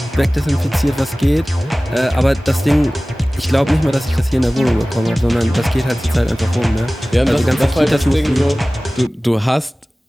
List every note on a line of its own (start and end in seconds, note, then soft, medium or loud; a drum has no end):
0.00 open hi-hat loud
0.13 0.26 D#2 loud
0.13 closed hi-hat soft
0.24 0.29 F2 medium
0.24 kick loud
0.24 closed hi-hat medium
0.38 0.44 F2 medium
0.38 closed hi-hat soft
0.49 0.64 F2 loud
0.49 open hi-hat loud
0.63 0.72 A#2 loud
0.63 open hi-hat medium
0.73 0.81 D#2 medium
0.73 kick loud
0.73 clap loud
0.73 closed hi-hat medium
0.87 0.93 A2 medium
0.87 closed hi-hat soft
0.98 1.03 F2 medium
0.98 cross-stick medium
0.98 open hi-hat loud
1.12 1.15 A#2 medium
1.12 closed hi-hat soft
1.23 1.27 F2 loud
1.23 kick loud
1.23 closed hi-hat medium
1.36 1.42 F2 medium
1.36 closed hi-hat soft
1.47 1.63 F2 loud
1.47 open hi-hat loud
1.61 1.70 F3 medium
1.61 closed hi-hat soft
1.71 1.87 F2 medium
1.71 kick loud
1.71 clap loud
1.71 closed hi-hat medium
1.86 1.98 C3 loud
1.86 closed hi-hat soft
1.97 2.04 A#2 loud
1.97 open hi-hat loud
2.10 2.23 D#2 loud
2.10 closed hi-hat soft
2.21 2.26 F2 medium
2.21 kick loud
2.21 closed hi-hat medium
2.35 2.41 F2 medium
2.35 closed hi-hat soft
2.46 2.61 F2 loud
2.46 open hi-hat loud
2.59 2.68 A#2 loud
2.59 closed hi-hat soft
2.70 2.78 D#2 medium
2.70 kick loud
2.70 clap loud
2.70 closed hi-hat medium
2.84 2.90 A2 medium
2.84 closed hi-hat soft
2.95 2.99 F2 medium
2.95 cross-stick medium
2.95 open hi-hat loud
3.09 3.12 A#2 medium
3.09 closed hi-hat soft
3.20 3.24 F2 loud
3.20 kick loud
3.20 closed hi-hat medium
3.33 3.39 F2 medium
3.33 closed hi-hat soft
3.44 3.59 F2 loud
3.44 open hi-hat loud
3.58 3.67 F3 medium
3.58 closed hi-hat soft
3.68 3.84 F2 medium
3.68 kick loud
3.68 clap loud
3.68 closed hi-hat medium
3.82 3.95 C3 loud
3.82 closed hi-hat soft
3.93 4.01 A#2 loud
3.93 open hi-hat loud
4.07 4.20 D#2 loud
4.07 closed hi-hat soft
4.18 4.22 F2 medium
4.18 kick loud
4.18 closed hi-hat medium
4.31 4.44 F2 medium
4.31 closed hi-hat soft
4.42 4.50 F1 medium
4.42 open hi-hat loud
4.56 4.65 A3 loud
4.56 open hi-hat medium
4.66 4.82 F3 medium
4.66 kick loud
4.66 clap loud
4.66 closed hi-hat medium
4.81 4.93 F2 medium
4.81 closed hi-hat soft
4.92 4.99 A2 loud
4.92 cross-stick medium
4.92 open hi-hat loud
5.05 5.14 F3 medium
5.05 closed hi-hat soft
5.16 5.21 F2 loud
5.16 kick loud
5.16 closed hi-hat medium
5.16 shaker medium
5.30 5.36 F2 medium
5.30 snare medium
5.30 closed hi-hat soft
5.30 shaker soft
5.41 5.56 F2 loud
5.41 open hi-hat loud
5.54 5.64 F3 medium
5.54 snare medium
5.54 closed hi-hat soft
5.54 shaker medium
5.65 5.81 F2 medium
5.65 kick loud
5.65 clap loud
5.65 closed hi-hat medium
5.65 shaker medium
5.79 5.91 C3 loud
5.79 closed hi-hat soft
5.79 shaker soft
5.90 5.98 A#2 loud
5.90 open hi-hat loud
6.04 6.16 D#2 loud
6.04 closed hi-hat soft
6.04 shaker medium
6.15 6.19 F2 loud
6.15 kick loud
6.15 closed hi-hat medium
6.15 shaker medium
6.28 6.34 F2 medium
6.28 closed hi-hat soft
6.28 shaker soft
6.39 6.54 F2 loud
6.39 snare soft
6.39 open hi-hat loud
6.53 6.62 A#2 loud
6.53 snare soft
6.53 closed hi-hat soft
6.53 shaker medium
6.63 6.71 D#2 medium
6.63 kick loud
6.63 clap loud
6.63 closed hi-hat medium
6.63 shaker soft
6.77 6.83 A2 medium
6.77 closed hi-hat soft
6.77 shaker soft
6.88 6.93 F2 medium
6.88 cross-stick medium
6.88 open hi-hat loud
7.02 7.06 A#2 medium
7.02 closed hi-hat soft
7.02 shaker medium
7.13 7.17 F2 loud
7.13 kick loud
7.13 closed hi-hat medium
7.13 shaker medium
7.26 7.33 F2 medium
7.26 snare medium
7.26 closed hi-hat soft
7.26 shaker soft
7.37 7.53 F2 loud
7.37 open hi-hat loud
7.51 7.60 F3 medium
7.51 snare medium
7.51 closed hi-hat soft
7.51 shaker medium
7.62 7.77 F2 medium
7.62 kick loud
7.62 clap loud
7.62 closed hi-hat medium
7.62 shaker medium
7.76 7.88 C3 loud
7.76 closed hi-hat soft
7.76 shaker soft
7.87 7.94 A#2 loud
7.87 snare medium
7.87 open hi-hat medium
8.00 8.13 D#2 loud
8.00 closed hi-hat soft
8.00 shaker medium
8.11 8.16 F2 loud
8.11 kick loud
8.11 closed hi-hat medium
8.11 shaker medium
8.25 8.31 F2 medium
8.25 snare medium
8.25 closed hi-hat soft
8.25 shaker soft
8.36 8.51 F2 loud
8.36 snare soft
8.36 open hi-hat medium
8.49 8.59 A#2 loud
8.49 open hi-hat medium
8.49 shaker medium
8.60 8.68 D#2 medium
8.60 kick loud
8.60 clap loud
8.60 closed hi-hat medium
8.60 shaker medium
8.74 8.80 A2 medium
8.74 closed hi-hat soft
8.74 shaker soft
8.85 8.90 F2 medium
8.85 cross-stick medium
8.85 open hi-hat loud
8.99 9.02 A#2 medium
8.99 closed hi-hat soft
8.99 shaker medium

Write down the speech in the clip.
wegdesinfiziert, was geht. Äh, aber das Ding, ich glaube nicht mal, dass ich das hier in der Wohnung bekommen habe, sondern das geht halt zurzeit einfach rum. Ne? Ja, also das, ganze das war Kitas das Ding so, du, du hast,